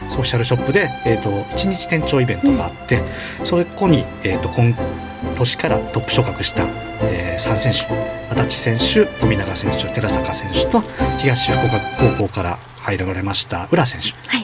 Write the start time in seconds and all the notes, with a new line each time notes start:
Already playing: F#4 A5
0.11 C2 C4 E4 G4 C5 G5
0.58 C2 C4 E4 G4 C5
1.05 C2 C4 E4 G4 C5
1.51 C2 C4 E4 G4 C5 F5
2.01 C2 C4 E4 G4 C5
2.46 C2 C4 E4 G4 C5
2.93 E1 E2 C4 E4 G4 C5 E5
3.40 E1 E2 C4 E4 G4 C5
3.86 E1 E2 C4 E4 G4 C5
4.30 E1 E2 C4 E4 G4 C5 A5
4.78 E1 E2 C4 E4 G4 C5 G5
5.22 E1 E2 C4 E4 G4 C5
5.67 A1 A2 C4 E4 A4 C5 F5
6.10 A1 A2 C4 E4 A4 C5
6.55 A1 A2 C4 E4 A4 C5
6.99 A1 A2 C4 E4 A4 C5 E5
7.44 A1 A2 C4 E4 A4 C5
7.89 A1 A2 C4 E4 A4 C5
8.34 C2 C3 C4 E4 A4 C5 D5
8.78 C2 C3 C4 E4 A4 C5
9.21 C2 C3 C4 E4 A4 C5
9.65 C2 C3 C4 E4 A4 C5 E5
10.08 C2 C3 C4 E4 A4 C5 A5
10.54 C2 C3 C4 E4 A4 C5
10.99 C2 C3 C4 E4 G4 C5 G5
11.47 C2 C3 C4 E4 G4 C5
11.98 C2 C3 C4 E4 G4 C5 E6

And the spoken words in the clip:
オフィシャルショップで、えー、と一日店長イベントがあって、そこに、えー、と今年からトップ昇格した、え3選手 足立選手富永選手寺坂選手と東福岡高校から入られました浦選手、はい。